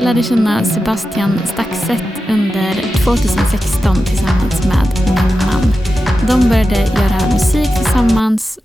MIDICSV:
0, 0, Header, 1, 7, 480
1, 0, Start_track
1, 0, Tempo, 447761
1, 1235, Time_signature, 4, 2, 24, 8
1, 8787, End_track
2, 0, Start_track
2, 0, Title_t, "Analog synth pad"
2, 0, Program_c, 0, 89
2, 0, Note_on_c, 0, 61, 90
2, 0, Note_on_c, 0, 66, 84
2, 0, Note_on_c, 0, 76, 80
2, 2195, Note_off_c, 0, 61, 0
2, 2195, Note_off_c, 0, 76, 0
2, 2196, Note_off_c, 0, 66, 0
2, 4699, Note_on_c, 0, 78, 80
2, 8538, Note_on_c, 0, 83, 81
2, 8563, Note_off_c, 0, 78, 0
2, 8787, Note_off_c, 0, 83, 0
2, 8787, End_track
3, 0, Start_track
3, 0, Title_t, "Synth drone"
3, 0, Program_c, 1, 95
3, 0, Note_on_c, 1, 54, 73
3, 0, Note_on_c, 1, 66, 72
3, 2195, Note_off_c, 1, 54, 0
3, 2195, Note_off_c, 1, 66, 0
3, 3156, Note_on_c, 1, 54, 79
3, 3157, Note_on_c, 1, 66, 81
3, 8787, Note_off_c, 1, 54, 0
3, 8787, Note_off_c, 1, 66, 0
3, 8787, End_track
4, 0, Start_track
4, 0, Title_t, "Synth arpeggio sound"
4, 0, Program_c, 2, 84
4, 35, Note_on_c, 2, 54, 96
4, 121, Note_off_c, 2, 54, 0
4, 155, Note_on_c, 2, 52, 102
4, 212, Note_off_c, 2, 52, 0
4, 275, Note_on_c, 2, 54, 78
4, 362, Note_off_c, 2, 54, 0
4, 394, Note_on_c, 2, 55, 75
4, 452, Note_off_c, 2, 55, 0
4, 515, Note_on_c, 2, 62, 76
4, 550, Note_off_c, 2, 62, 0
4, 635, Note_on_c, 2, 54, 97
4, 721, Note_off_c, 2, 54, 0
4, 755, Note_on_c, 2, 52, 105
4, 813, Note_off_c, 2, 52, 0
4, 875, Note_on_c, 2, 54, 75
4, 962, Note_off_c, 2, 54, 0
4, 996, Note_on_c, 2, 55, 77
4, 1053, Note_off_c, 2, 55, 0
4, 1116, Note_on_c, 2, 62, 77
4, 1150, Note_off_c, 2, 62, 0
4, 1235, Note_on_c, 2, 54, 97
4, 1321, Note_off_c, 2, 54, 0
4, 1355, Note_on_c, 2, 52, 94
4, 1413, Note_off_c, 2, 52, 0
4, 1475, Note_on_c, 2, 54, 77
4, 1562, Note_off_c, 2, 54, 0
4, 1595, Note_on_c, 2, 55, 72
4, 1652, Note_off_c, 2, 55, 0
4, 1715, Note_on_c, 2, 62, 84
4, 1750, Note_off_c, 2, 62, 0
4, 1835, Note_on_c, 2, 54, 106
4, 1922, Note_off_c, 2, 54, 0
4, 1956, Note_on_c, 2, 52, 98
4, 2013, Note_off_c, 2, 52, 0
4, 2076, Note_on_c, 2, 54, 75
4, 2162, Note_off_c, 2, 54, 0
4, 2196, Note_on_c, 2, 55, 77
4, 2253, Note_off_c, 2, 55, 0
4, 2316, Note_on_c, 2, 62, 78
4, 2350, Note_off_c, 2, 62, 0
4, 2436, Note_on_c, 2, 54, 74
4, 2493, Note_off_c, 2, 54, 0
4, 2556, Note_on_c, 2, 61, 74
4, 2590, Note_off_c, 2, 61, 0
4, 2676, Note_on_c, 2, 54, 81
4, 2733, Note_off_c, 2, 54, 0
4, 2796, Note_on_c, 2, 54, 80
4, 2853, Note_off_c, 2, 54, 0
4, 2916, Note_on_c, 2, 54, 78
4, 2973, Note_off_c, 2, 54, 0
4, 3036, Note_on_c, 2, 57, 106
4, 3093, Note_off_c, 2, 57, 0
4, 3156, Note_on_c, 2, 54, 82
4, 3242, Note_off_c, 2, 54, 0
4, 3276, Note_on_c, 2, 55, 76
4, 3333, Note_off_c, 2, 55, 0
4, 3396, Note_on_c, 2, 62, 77
4, 3430, Note_off_c, 2, 62, 0
4, 3515, Note_on_c, 2, 54, 101
4, 3601, Note_off_c, 2, 54, 0
4, 3635, Note_on_c, 2, 52, 102
4, 3693, Note_off_c, 2, 52, 0
4, 3756, Note_on_c, 2, 54, 78
4, 3842, Note_off_c, 2, 54, 0
4, 3875, Note_on_c, 2, 55, 77
4, 3933, Note_off_c, 2, 55, 0
4, 3995, Note_on_c, 2, 62, 76
4, 4030, Note_off_c, 2, 62, 0
4, 4114, Note_on_c, 2, 54, 99
4, 4201, Note_off_c, 2, 54, 0
4, 4235, Note_on_c, 2, 52, 107
4, 4293, Note_off_c, 2, 52, 0
4, 4355, Note_on_c, 2, 54, 75
4, 4442, Note_off_c, 2, 54, 0
4, 4474, Note_on_c, 2, 55, 75
4, 4532, Note_off_c, 2, 55, 0
4, 4594, Note_on_c, 2, 62, 82
4, 4629, Note_off_c, 2, 62, 0
4, 4714, Note_on_c, 2, 54, 100
4, 4801, Note_off_c, 2, 54, 0
4, 4833, Note_on_c, 2, 52, 108
4, 4892, Note_off_c, 2, 52, 0
4, 4954, Note_on_c, 2, 54, 80
4, 5041, Note_off_c, 2, 54, 0
4, 5074, Note_on_c, 2, 55, 81
4, 5132, Note_off_c, 2, 55, 0
4, 5194, Note_on_c, 2, 62, 77
4, 5229, Note_off_c, 2, 62, 0
4, 5314, Note_on_c, 2, 54, 104
4, 5401, Note_off_c, 2, 54, 0
4, 5435, Note_on_c, 2, 52, 104
4, 5493, Note_off_c, 2, 52, 0
4, 5555, Note_on_c, 2, 54, 83
4, 5641, Note_off_c, 2, 54, 0
4, 5675, Note_on_c, 2, 55, 77
4, 5733, Note_off_c, 2, 55, 0
4, 5795, Note_on_c, 2, 62, 80
4, 5830, Note_off_c, 2, 62, 0
4, 5915, Note_on_c, 2, 54, 97
4, 6001, Note_off_c, 2, 54, 0
4, 6035, Note_on_c, 2, 52, 100
4, 6093, Note_off_c, 2, 52, 0
4, 6155, Note_on_c, 2, 54, 79
4, 6241, Note_off_c, 2, 54, 0
4, 6275, Note_on_c, 2, 55, 76
4, 6333, Note_off_c, 2, 55, 0
4, 6395, Note_on_c, 2, 62, 76
4, 6430, Note_off_c, 2, 62, 0
4, 6515, Note_on_c, 2, 54, 99
4, 6602, Note_off_c, 2, 54, 0
4, 6635, Note_on_c, 2, 52, 101
4, 6693, Note_off_c, 2, 52, 0
4, 6755, Note_on_c, 2, 54, 81
4, 6842, Note_off_c, 2, 54, 0
4, 6874, Note_on_c, 2, 55, 76
4, 6932, Note_off_c, 2, 55, 0
4, 6994, Note_on_c, 2, 62, 82
4, 7029, Note_off_c, 2, 62, 0
4, 7114, Note_on_c, 2, 54, 104
4, 7201, Note_off_c, 2, 54, 0
4, 7234, Note_on_c, 2, 52, 102
4, 7292, Note_off_c, 2, 52, 0
4, 7355, Note_on_c, 2, 54, 77
4, 7441, Note_off_c, 2, 54, 0
4, 7474, Note_on_c, 2, 55, 85
4, 7532, Note_off_c, 2, 55, 0
4, 7594, Note_on_c, 2, 62, 77
4, 7629, Note_off_c, 2, 62, 0
4, 7714, Note_on_c, 2, 54, 107
4, 7801, Note_off_c, 2, 54, 0
4, 7835, Note_on_c, 2, 52, 99
4, 7893, Note_off_c, 2, 52, 0
4, 7955, Note_on_c, 2, 54, 82
4, 8042, Note_off_c, 2, 54, 0
4, 8076, Note_on_c, 2, 55, 77
4, 8133, Note_off_c, 2, 55, 0
4, 8195, Note_on_c, 2, 62, 77
4, 8230, Note_off_c, 2, 62, 0
4, 8315, Note_on_c, 2, 54, 96
4, 8402, Note_off_c, 2, 54, 0
4, 8435, Note_on_c, 2, 52, 104
4, 8493, Note_off_c, 2, 52, 0
4, 8555, Note_on_c, 2, 54, 77
4, 8641, Note_off_c, 2, 54, 0
4, 8676, Note_on_c, 2, 55, 82
4, 8733, Note_off_c, 2, 55, 0
4, 8787, End_track
5, 0, Start_track
5, 0, Title_t, "808-style bass"
5, 0, Program_c, 3, 38
5, 3396, Note_on_c, 3, 30, 98
5, 3510, Note_off_c, 3, 30, 0
5, 3517, Note_on_c, 3, 30, 81
5, 3633, Note_off_c, 3, 30, 0
5, 3875, Note_on_c, 3, 30, 100
5, 3990, Note_off_c, 3, 30, 0
5, 3996, Note_on_c, 3, 30, 83
5, 4113, Note_off_c, 3, 30, 0
5, 4357, Note_on_c, 3, 30, 100
5, 4470, Note_off_c, 3, 30, 0
5, 4477, Note_on_c, 3, 30, 85
5, 4593, Note_off_c, 3, 30, 0
5, 4836, Note_on_c, 3, 30, 106
5, 4950, Note_off_c, 3, 30, 0
5, 4956, Note_on_c, 3, 30, 78
5, 5073, Note_off_c, 3, 30, 0
5, 5315, Note_on_c, 3, 30, 96
5, 5429, Note_off_c, 3, 30, 0
5, 5436, Note_on_c, 3, 30, 81
5, 5553, Note_off_c, 3, 30, 0
5, 5795, Note_on_c, 3, 30, 103
5, 5909, Note_off_c, 3, 30, 0
5, 5915, Note_on_c, 3, 30, 82
5, 6033, Note_off_c, 3, 30, 0
5, 6276, Note_on_c, 3, 30, 102
5, 6389, Note_off_c, 3, 30, 0
5, 6396, Note_on_c, 3, 30, 85
5, 6513, Note_off_c, 3, 30, 0
5, 6755, Note_on_c, 3, 30, 106
5, 6869, Note_off_c, 3, 30, 0
5, 6875, Note_on_c, 3, 30, 84
5, 6993, Note_off_c, 3, 30, 0
5, 7234, Note_on_c, 3, 30, 101
5, 7349, Note_off_c, 3, 30, 0
5, 7356, Note_on_c, 3, 30, 79
5, 7473, Note_off_c, 3, 30, 0
5, 7716, Note_on_c, 3, 30, 103
5, 7830, Note_off_c, 3, 30, 0
5, 7836, Note_on_c, 3, 30, 86
5, 7953, Note_off_c, 3, 30, 0
5, 8196, Note_on_c, 3, 30, 99
5, 8310, Note_off_c, 3, 30, 0
5, 8316, Note_on_c, 3, 30, 82
5, 8433, Note_off_c, 3, 30, 0
5, 8675, Note_on_c, 3, 30, 103
5, 8787, Note_off_c, 3, 30, 0
5, 8787, End_track
6, 0, Start_track
6, 0, Title_t, "Riser"
6, 0, Program_c, 4, 103
6, 0, Note_on_c, 4, 60, 72
6, 3155, Note_off_c, 4, 60, 0
6, 8787, End_track
7, 0, Start_track
7, 0, Title_t, "Drums"
7, 33, Note_on_c, 9, 51, 80
7, 140, Note_off_c, 9, 51, 0
7, 269, Note_on_c, 9, 51, 61
7, 376, Note_off_c, 9, 51, 0
7, 395, Note_on_c, 9, 51, 78
7, 503, Note_off_c, 9, 51, 0
7, 632, Note_on_c, 9, 51, 64
7, 739, Note_off_c, 9, 51, 0
7, 748, Note_on_c, 9, 51, 66
7, 855, Note_off_c, 9, 51, 0
7, 999, Note_on_c, 9, 51, 56
7, 1106, Note_off_c, 9, 51, 0
7, 1230, Note_on_c, 9, 51, 94
7, 1337, Note_off_c, 9, 51, 0
7, 1474, Note_on_c, 9, 38, 95
7, 1480, Note_on_c, 9, 51, 76
7, 1581, Note_off_c, 9, 38, 0
7, 1587, Note_off_c, 9, 51, 0
7, 1594, Note_on_c, 9, 51, 77
7, 1601, Note_on_c, 9, 38, 110
7, 1701, Note_off_c, 9, 51, 0
7, 1708, Note_off_c, 9, 38, 0
7, 1713, Note_on_c, 9, 38, 98
7, 1713, Note_on_c, 9, 51, 66
7, 1820, Note_off_c, 9, 38, 0
7, 1820, Note_off_c, 9, 51, 0
7, 1832, Note_on_c, 9, 51, 66
7, 1835, Note_on_c, 9, 38, 103
7, 1939, Note_off_c, 9, 51, 0
7, 1942, Note_off_c, 9, 38, 0
7, 1955, Note_on_c, 9, 38, 93
7, 1957, Note_on_c, 9, 51, 78
7, 2062, Note_off_c, 9, 38, 0
7, 2064, Note_off_c, 9, 51, 0
7, 2072, Note_on_c, 9, 38, 38
7, 2179, Note_off_c, 9, 38, 0
7, 2916, Note_on_c, 9, 38, 65
7, 3023, Note_off_c, 9, 38, 0
7, 3035, Note_on_c, 9, 38, 78
7, 3142, Note_off_c, 9, 38, 0
7, 3155, Note_on_c, 9, 42, 72
7, 3155, Note_on_c, 9, 49, 110
7, 3155, Note_on_c, 9, 82, 41
7, 3156, Note_on_c, 9, 36, 124
7, 3156, Note_on_c, 9, 51, 90
7, 3262, Note_off_c, 9, 42, 0
7, 3262, Note_off_c, 9, 49, 0
7, 3262, Note_off_c, 9, 82, 0
7, 3263, Note_off_c, 9, 36, 0
7, 3263, Note_off_c, 9, 51, 0
7, 3275, Note_on_c, 9, 42, 65
7, 3275, Note_on_c, 9, 82, 26
7, 3382, Note_off_c, 9, 42, 0
7, 3382, Note_off_c, 9, 82, 0
7, 3390, Note_on_c, 9, 51, 65
7, 3395, Note_on_c, 9, 46, 114
7, 3395, Note_on_c, 9, 82, 76
7, 3497, Note_off_c, 9, 51, 0
7, 3503, Note_off_c, 9, 46, 0
7, 3503, Note_off_c, 9, 82, 0
7, 3516, Note_on_c, 9, 42, 69
7, 3516, Note_on_c, 9, 82, 30
7, 3623, Note_off_c, 9, 42, 0
7, 3623, Note_off_c, 9, 82, 0
7, 3636, Note_on_c, 9, 36, 114
7, 3636, Note_on_c, 9, 39, 122
7, 3636, Note_on_c, 9, 42, 71
7, 3636, Note_on_c, 9, 82, 44
7, 3639, Note_on_c, 9, 38, 109
7, 3639, Note_on_c, 9, 51, 87
7, 3743, Note_off_c, 9, 36, 0
7, 3743, Note_off_c, 9, 39, 0
7, 3743, Note_off_c, 9, 42, 0
7, 3743, Note_off_c, 9, 82, 0
7, 3746, Note_off_c, 9, 38, 0
7, 3746, Note_off_c, 9, 51, 0
7, 3750, Note_on_c, 9, 38, 48
7, 3756, Note_on_c, 9, 42, 70
7, 3756, Note_on_c, 9, 82, 29
7, 3857, Note_off_c, 9, 38, 0
7, 3863, Note_off_c, 9, 42, 0
7, 3863, Note_off_c, 9, 82, 0
7, 3874, Note_on_c, 9, 51, 69
7, 3875, Note_on_c, 9, 46, 110
7, 3875, Note_on_c, 9, 82, 72
7, 3981, Note_off_c, 9, 51, 0
7, 3982, Note_off_c, 9, 46, 0
7, 3982, Note_off_c, 9, 82, 0
7, 3996, Note_on_c, 9, 42, 72
7, 3996, Note_on_c, 9, 82, 30
7, 4103, Note_off_c, 9, 42, 0
7, 4103, Note_off_c, 9, 82, 0
7, 4116, Note_on_c, 9, 36, 114
7, 4116, Note_on_c, 9, 42, 69
7, 4116, Note_on_c, 9, 82, 40
7, 4118, Note_on_c, 9, 51, 94
7, 4223, Note_off_c, 9, 36, 0
7, 4223, Note_off_c, 9, 42, 0
7, 4223, Note_off_c, 9, 82, 0
7, 4226, Note_off_c, 9, 51, 0
7, 4236, Note_on_c, 9, 42, 72
7, 4343, Note_off_c, 9, 42, 0
7, 4354, Note_on_c, 9, 51, 63
7, 4355, Note_on_c, 9, 46, 105
7, 4355, Note_on_c, 9, 82, 75
7, 4461, Note_off_c, 9, 51, 0
7, 4462, Note_off_c, 9, 46, 0
7, 4462, Note_off_c, 9, 82, 0
7, 4468, Note_on_c, 9, 51, 46
7, 4475, Note_on_c, 9, 42, 71
7, 4475, Note_on_c, 9, 82, 30
7, 4576, Note_off_c, 9, 51, 0
7, 4582, Note_off_c, 9, 42, 0
7, 4582, Note_off_c, 9, 82, 0
7, 4590, Note_on_c, 9, 38, 105
7, 4590, Note_on_c, 9, 51, 97
7, 4595, Note_on_c, 9, 36, 124
7, 4595, Note_on_c, 9, 39, 127
7, 4595, Note_on_c, 9, 42, 75
7, 4595, Note_on_c, 9, 82, 42
7, 4697, Note_off_c, 9, 51, 0
7, 4698, Note_off_c, 9, 38, 0
7, 4702, Note_off_c, 9, 36, 0
7, 4703, Note_off_c, 9, 39, 0
7, 4703, Note_off_c, 9, 42, 0
7, 4703, Note_off_c, 9, 82, 0
7, 4716, Note_on_c, 9, 42, 71
7, 4716, Note_on_c, 9, 82, 29
7, 4823, Note_off_c, 9, 42, 0
7, 4823, Note_off_c, 9, 82, 0
7, 4832, Note_on_c, 9, 51, 69
7, 4835, Note_on_c, 9, 46, 110
7, 4835, Note_on_c, 9, 82, 76
7, 4939, Note_off_c, 9, 51, 0
7, 4943, Note_off_c, 9, 46, 0
7, 4943, Note_off_c, 9, 82, 0
7, 4956, Note_on_c, 9, 42, 74
7, 4956, Note_on_c, 9, 82, 31
7, 5063, Note_off_c, 9, 42, 0
7, 5063, Note_off_c, 9, 82, 0
7, 5073, Note_on_c, 9, 51, 82
7, 5075, Note_on_c, 9, 36, 127
7, 5075, Note_on_c, 9, 42, 70
7, 5075, Note_on_c, 9, 82, 44
7, 5180, Note_off_c, 9, 51, 0
7, 5182, Note_off_c, 9, 36, 0
7, 5183, Note_off_c, 9, 42, 0
7, 5183, Note_off_c, 9, 82, 0
7, 5196, Note_on_c, 9, 42, 68
7, 5196, Note_on_c, 9, 82, 28
7, 5303, Note_off_c, 9, 42, 0
7, 5303, Note_off_c, 9, 82, 0
7, 5314, Note_on_c, 9, 51, 66
7, 5315, Note_on_c, 9, 46, 118
7, 5315, Note_on_c, 9, 82, 75
7, 5422, Note_off_c, 9, 51, 0
7, 5423, Note_off_c, 9, 46, 0
7, 5423, Note_off_c, 9, 82, 0
7, 5436, Note_on_c, 9, 42, 72
7, 5436, Note_on_c, 9, 82, 31
7, 5543, Note_off_c, 9, 42, 0
7, 5543, Note_off_c, 9, 82, 0
7, 5552, Note_on_c, 9, 51, 96
7, 5555, Note_on_c, 9, 36, 124
7, 5555, Note_on_c, 9, 39, 122
7, 5555, Note_on_c, 9, 42, 72
7, 5555, Note_on_c, 9, 82, 41
7, 5556, Note_on_c, 9, 38, 119
7, 5660, Note_off_c, 9, 51, 0
7, 5662, Note_off_c, 9, 36, 0
7, 5662, Note_off_c, 9, 39, 0
7, 5662, Note_off_c, 9, 42, 0
7, 5662, Note_off_c, 9, 82, 0
7, 5663, Note_off_c, 9, 38, 0
7, 5676, Note_on_c, 9, 42, 73
7, 5676, Note_on_c, 9, 82, 30
7, 5783, Note_off_c, 9, 42, 0
7, 5783, Note_off_c, 9, 82, 0
7, 5795, Note_on_c, 9, 39, 67
7, 5795, Note_on_c, 9, 46, 117
7, 5795, Note_on_c, 9, 82, 70
7, 5798, Note_off_c, 9, 46, 0
7, 5798, Note_on_c, 9, 46, 79
7, 5902, Note_off_c, 9, 39, 0
7, 5902, Note_off_c, 9, 82, 0
7, 5905, Note_off_c, 9, 46, 0
7, 5915, Note_on_c, 9, 42, 74
7, 5915, Note_on_c, 9, 82, 31
7, 6022, Note_off_c, 9, 42, 0
7, 6022, Note_off_c, 9, 82, 0
7, 6035, Note_on_c, 9, 36, 123
7, 6035, Note_on_c, 9, 42, 70
7, 6035, Note_on_c, 9, 82, 41
7, 6037, Note_on_c, 9, 51, 94
7, 6142, Note_off_c, 9, 36, 0
7, 6142, Note_off_c, 9, 42, 0
7, 6142, Note_off_c, 9, 82, 0
7, 6144, Note_off_c, 9, 51, 0
7, 6155, Note_on_c, 9, 42, 72
7, 6262, Note_off_c, 9, 42, 0
7, 6267, Note_on_c, 9, 51, 65
7, 6275, Note_on_c, 9, 46, 111
7, 6275, Note_on_c, 9, 82, 76
7, 6374, Note_off_c, 9, 51, 0
7, 6382, Note_off_c, 9, 46, 0
7, 6382, Note_off_c, 9, 82, 0
7, 6395, Note_on_c, 9, 42, 70
7, 6395, Note_on_c, 9, 82, 30
7, 6502, Note_off_c, 9, 42, 0
7, 6502, Note_off_c, 9, 82, 0
7, 6514, Note_on_c, 9, 38, 118
7, 6514, Note_on_c, 9, 39, 122
7, 6514, Note_on_c, 9, 42, 74
7, 6514, Note_on_c, 9, 82, 44
7, 6515, Note_on_c, 9, 36, 124
7, 6515, Note_on_c, 9, 51, 94
7, 6621, Note_off_c, 9, 38, 0
7, 6622, Note_off_c, 9, 36, 0
7, 6622, Note_off_c, 9, 39, 0
7, 6622, Note_off_c, 9, 42, 0
7, 6622, Note_off_c, 9, 51, 0
7, 6622, Note_off_c, 9, 82, 0
7, 6636, Note_on_c, 9, 42, 72
7, 6636, Note_on_c, 9, 82, 29
7, 6743, Note_off_c, 9, 42, 0
7, 6743, Note_off_c, 9, 82, 0
7, 6754, Note_on_c, 9, 46, 119
7, 6754, Note_on_c, 9, 82, 74
7, 6757, Note_on_c, 9, 51, 70
7, 6862, Note_off_c, 9, 46, 0
7, 6862, Note_off_c, 9, 82, 0
7, 6864, Note_off_c, 9, 51, 0
7, 6875, Note_on_c, 9, 38, 39
7, 6875, Note_on_c, 9, 42, 71
7, 6875, Note_on_c, 9, 82, 33
7, 6982, Note_off_c, 9, 38, 0
7, 6982, Note_off_c, 9, 42, 0
7, 6982, Note_off_c, 9, 82, 0
7, 6995, Note_on_c, 9, 36, 127
7, 6995, Note_on_c, 9, 42, 75
7, 6995, Note_on_c, 9, 82, 46
7, 6999, Note_on_c, 9, 51, 89
7, 7102, Note_off_c, 9, 36, 0
7, 7102, Note_off_c, 9, 42, 0
7, 7102, Note_off_c, 9, 82, 0
7, 7107, Note_off_c, 9, 51, 0
7, 7115, Note_on_c, 9, 42, 65
7, 7115, Note_on_c, 9, 82, 29
7, 7222, Note_off_c, 9, 42, 0
7, 7222, Note_off_c, 9, 82, 0
7, 7231, Note_on_c, 9, 51, 62
7, 7235, Note_on_c, 9, 46, 118
7, 7235, Note_on_c, 9, 82, 77
7, 7338, Note_off_c, 9, 51, 0
7, 7342, Note_off_c, 9, 46, 0
7, 7342, Note_off_c, 9, 82, 0
7, 7355, Note_on_c, 9, 42, 65
7, 7355, Note_on_c, 9, 82, 32
7, 7462, Note_off_c, 9, 42, 0
7, 7462, Note_off_c, 9, 82, 0
7, 7475, Note_on_c, 9, 36, 122
7, 7475, Note_on_c, 9, 39, 120
7, 7475, Note_on_c, 9, 42, 71
7, 7475, Note_on_c, 9, 82, 41
7, 7482, Note_on_c, 9, 38, 127
7, 7482, Note_on_c, 9, 51, 91
7, 7582, Note_off_c, 9, 36, 0
7, 7582, Note_off_c, 9, 39, 0
7, 7582, Note_off_c, 9, 42, 0
7, 7582, Note_off_c, 9, 82, 0
7, 7589, Note_off_c, 9, 38, 0
7, 7589, Note_off_c, 9, 51, 0
7, 7592, Note_on_c, 9, 38, 44
7, 7594, Note_on_c, 9, 42, 70
7, 7594, Note_on_c, 9, 82, 30
7, 7699, Note_off_c, 9, 38, 0
7, 7701, Note_off_c, 9, 42, 0
7, 7701, Note_off_c, 9, 82, 0
7, 7713, Note_on_c, 9, 46, 118
7, 7713, Note_on_c, 9, 82, 78
7, 7714, Note_on_c, 9, 51, 77
7, 7821, Note_off_c, 9, 46, 0
7, 7821, Note_off_c, 9, 51, 0
7, 7821, Note_off_c, 9, 82, 0
7, 7834, Note_on_c, 9, 42, 69
7, 7834, Note_on_c, 9, 82, 32
7, 7942, Note_off_c, 9, 42, 0
7, 7942, Note_off_c, 9, 82, 0
7, 7954, Note_on_c, 9, 42, 68
7, 7954, Note_on_c, 9, 51, 91
7, 7954, Note_on_c, 9, 82, 40
7, 7955, Note_on_c, 9, 36, 120
7, 8061, Note_off_c, 9, 42, 0
7, 8061, Note_off_c, 9, 51, 0
7, 8061, Note_off_c, 9, 82, 0
7, 8062, Note_off_c, 9, 36, 0
7, 8074, Note_on_c, 9, 42, 72
7, 8182, Note_off_c, 9, 42, 0
7, 8191, Note_on_c, 9, 51, 64
7, 8195, Note_on_c, 9, 46, 113
7, 8195, Note_on_c, 9, 82, 74
7, 8298, Note_off_c, 9, 51, 0
7, 8302, Note_off_c, 9, 46, 0
7, 8302, Note_off_c, 9, 82, 0
7, 8314, Note_on_c, 9, 42, 72
7, 8314, Note_on_c, 9, 82, 30
7, 8316, Note_on_c, 9, 51, 48
7, 8421, Note_off_c, 9, 42, 0
7, 8421, Note_off_c, 9, 82, 0
7, 8423, Note_off_c, 9, 51, 0
7, 8432, Note_on_c, 9, 51, 95
7, 8434, Note_on_c, 9, 39, 121
7, 8434, Note_on_c, 9, 42, 72
7, 8434, Note_on_c, 9, 82, 43
7, 8435, Note_on_c, 9, 36, 123
7, 8439, Note_on_c, 9, 38, 108
7, 8539, Note_off_c, 9, 51, 0
7, 8541, Note_off_c, 9, 39, 0
7, 8541, Note_off_c, 9, 42, 0
7, 8541, Note_off_c, 9, 82, 0
7, 8542, Note_off_c, 9, 36, 0
7, 8546, Note_off_c, 9, 38, 0
7, 8554, Note_on_c, 9, 42, 69
7, 8554, Note_on_c, 9, 82, 29
7, 8662, Note_off_c, 9, 42, 0
7, 8662, Note_off_c, 9, 82, 0
7, 8674, Note_on_c, 9, 46, 112
7, 8674, Note_on_c, 9, 82, 78
7, 8675, Note_on_c, 9, 51, 71
7, 8781, Note_off_c, 9, 46, 0
7, 8781, Note_off_c, 9, 82, 0
7, 8782, Note_off_c, 9, 51, 0
7, 8787, End_track
0, 0, End_of_file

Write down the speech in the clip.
lärde känna Sebastian Staxet under 2016 tillsammans med min man. De började göra musik tillsammans